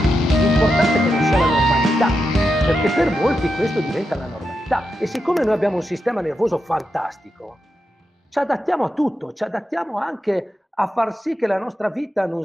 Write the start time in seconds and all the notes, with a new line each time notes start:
Already playing: F2
0.04 D#2 C3 F3, kick
0.29 D#2 D#3 G3 A#3 C4 D#4 A#4 D#5, kick, open hi-hat
0.56 D#2 A#3 D#4, kick
0.70 F5
0.81 D#3 A#3 D#4, snare, open hi-hat
0.95 G2
1.09 G5, snare
1.20 D#3
1.33 A#5, kick, open hi-hat
1.40 C6
1.49 A#5
1.57 C2 A#3 D#4
1.83 D#3 A#3 D#4, snare, open hi-hat
2.09 A#3 D#4, kick
2.35 G2 D#3 A#3 D#4 D#5, kick, open hi-hat
2.61 D#2 A#3 D#4, kick
2.75 F5
2.86 D#3 A#3 D#4, snare, open hi-hat
3.00 A#1
3.12 G5
3.25 D#2
3.38 G5, kick, open hi-hat
3.63 D#3 A#3 D#4
3.89 D#3 A#3 D#4, snare, open hi-hat
4.14 F2 C3 F3 G3 F4 A4, kick
4.39 F2 C3 F3, open hi-hat
4.43 A5
4.65 F2 C3 F3, kick
4.80 G5
4.90 F2 C3 F3, snare, open hi-hat
5.04 A2
5.19 F5
5.29 F3
5.43 A5, kick, open hi-hat
5.68 D2 C3 F3
5.83 G5
5.94 F2 C3 F3, snare, open hi-hat
6.20 C3 F3 F5, kick
6.44 F2 A2 C3 F3 G5, kick, open hi-hat
6.70 F2 C3 F3, kick
6.85 F5
6.96 F2 C3 F3, snare, open hi-hat
7.10 C2
7.36 F2
7.48 G5, kick, high tom
7.62 snare
7.73 C3 F3
7.87 mid tom
7.99 F2 C3 F3, mid tom
8.25 D2 C3 F3, floor tom
8.38 floor tom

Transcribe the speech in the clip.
l'importante è che non sia la normalità, perché per molti questo diventa la normalità e siccome noi abbiamo un sistema nervoso fantastico, ci adattiamo a tutto, ci adattiamo anche a far sì che la nostra vita non